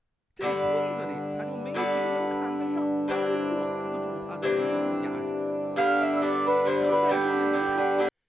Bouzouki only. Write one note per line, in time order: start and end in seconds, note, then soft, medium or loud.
0.41 1.73 G2 medium
0.41 1.75 D3 medium
0.41 1.75 B3 medium
0.41 1.77 D4 medium
1.74 3.07 G2 medium
1.74 3.08 D3 medium
1.74 3.10 B3 medium
1.74 3.11 D4 medium
3.08 4.41 G2 medium
3.08 4.42 E3 medium
3.08 4.43 C4 medium
3.08 4.45 D4 medium
4.42 5.75 G2 medium
4.42 5.77 E3 medium
4.42 5.77 C4 medium
4.42 5.77 D4 medium
5.76 6.20 G2 medium
5.76 6.21 D3 medium
5.76 6.22 B3 medium
5.76 6.23 D4 medium
6.21 6.45 G2 soft
6.21 6.46 D3 soft
6.21 6.46 B3 soft
6.21 6.45 D4 medium
6.46 6.65 D3 soft
6.46 6.66 B3 soft
6.46 6.66 D4 soft
6.66 6.90 G2 medium
6.66 6.90 D3 medium
6.66 6.89 B3 medium
6.66 6.88 D4 soft
6.89 7.09 D3 soft
6.89 7.09 B3 soft
6.89 7.10 D4 soft
7.09 7.52 G2 medium
7.09 7.53 D3 medium
7.09 7.53 B3 medium
7.09 7.55 D4 medium
7.53 7.78 G2 soft
7.53 7.78 D3 soft
7.53 7.77 B3 soft
7.53 7.76 D4 medium
7.78 7.98 D3 soft
7.78 7.99 B3 soft
7.78 7.99 D4 soft
7.99 8.09 G2 medium
7.99 8.09 D3 medium
7.99 8.09 B3 soft
7.99 8.09 D4 medium